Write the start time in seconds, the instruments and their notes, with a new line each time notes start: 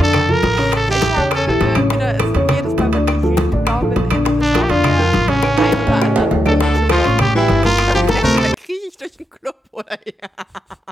0.00 upright bass F2, upright piano D3 D4 D5, trumpet A4
0.13 high bongo, high conga, low conga, high timbale, claves
0.29 upright piano F3 F4 A4, trumpet A#4, high conga, low conga
0.43 upright bass A1, high bongo, low bongo, high conga, high timbale
0.58 upright piano C#3 C#4 C#5, high bongo, high timbale
0.72 trumpet A4, high bongo, high conga, high timbale, claves
0.87 upright piano E3 E4 G4, trumpet G4, high bongo, high conga
1.02 high bongo, high conga, high timbale
1.16 upright bass E2, upright piano C#3 C#4 C#5, high bongo, high conga
1.31 high bongo, high conga, high timbale, claves
1.35 trumpet A4
1.46 upright bass A#1, upright piano E3 E4 G4, trumpet A4, high conga
1.61 upright bass A1, high bongo, low bongo, high conga, high timbale
1.75 upright piano C#3 C#4 C#5, high bongo, high conga, high timbale, claves
1.90 upright piano C#3 C#4 C#5, high bongo, high conga, high timbale
2.05 high bongo, high conga
2.19 upright piano E3 E4 A4, high bongo, high conga, high timbale, claves
2.34 upright bass E2, upright piano C#3 C#4 C#5, high bongo, high conga, high timbale
2.49 high bongo, high conga, low conga, high timbale, claves
2.63 upright piano E3 E4 A4, high conga
2.78 upright bass D2, high bongo, low bongo, high conga, high timbale, low timbale
2.93 upright piano D3 D4 D5, high bongo, high timbale
3.07 high bongo, high conga, high timbale, claves
3.23 upright piano F3 F4 A4, high bongo, high conga
3.37 high bongo, high conga, high timbale
3.52 upright bass A1, upright piano D3 D4 D5, high bongo, high conga
3.67 high bongo, high conga, high timbale, claves
3.81 upright bass A1, upright piano F3 F4 A4, high conga
3.96 upright bass A#1, high bongo, low bongo, high conga, high timbale
4.10 upright piano D3 D4 D5, high bongo, high conga, high timbale, claves
4.25 upright piano D3 D4 D5, high bongo, high conga, high timbale
4.40 trumpet D4, high bongo, high conga
4.54 upright piano F3 F4 A#4, high bongo, high conga, high timbale, claves
4.63 trumpet G4
4.69 upright bass F2, upright piano D3 D4 D5, trumpet F4, high bongo, high conga, high timbale
4.84 high bongo, high conga, low conga, high timbale, claves
4.98 upright piano F3 F4 A#4, high conga
5.13 upright bass A1, high bongo, low bongo, high conga, high timbale
5.28 upright piano C#3 C#4 C#5, trumpet C#4, high bongo, high conga, high timbale
5.43 high bongo, high conga, high timbale, claves
5.58 upright piano E3 E4 A4, high bongo, high conga, high timbale
5.72 high bongo, high conga, high timbale
5.87 upright bass A2, upright piano C#3 C#4 C#5, high bongo, high conga, low timbale
6.02 high bongo, high conga, low timbale, claves
6.16 upright bass E2, upright piano E3 E4 A4, high conga, low timbale
6.31 upright bass D2, high bongo, low bongo, high conga, low timbale
6.46 upright piano D3 D4 D5, trumpet A4, high bongo, high conga, low timbale, claves
6.60 upright piano D3 D4 D5, baritone saxophone D3, trumpet A4, high bongo, high conga, high timbale
6.75 upright piano A3 A4 A5, high bongo, high conga
6.89 baritone saxophone F3, trumpet F4, high bongo, high conga, high timbale, claves
7.04 upright bass A1, upright piano C#4 C#5 C#6, high bongo, high conga, high timbale
7.19 trumpet G4, high bongo, high conga, low conga, high timbale, claves
7.34 baritone saxophone E3, upright piano G3 G4 G5, trumpet E4, high conga
7.48 upright bass G1, high bongo, low bongo, high conga, high timbale
7.63 upright piano A#3 A#4 A#5, trumpet F4, high bongo, high conga, high timbale
7.78 high bongo, high conga, high timbale, claves
7.93 baritone saxophone F3, upright piano F3 F4 F5, trumpet G4, high bongo, high conga
8.07 upright piano A#3 A#4 A#5, trumpet A4, high bongo, high conga, high timbale
8.22 upright bass D2, upright piano C3 C4 C5, baritone saxophone A3, trumpet A#4, high bongo, high conga
8.37 trumpet A4, high bongo, high conga, high timbale, claves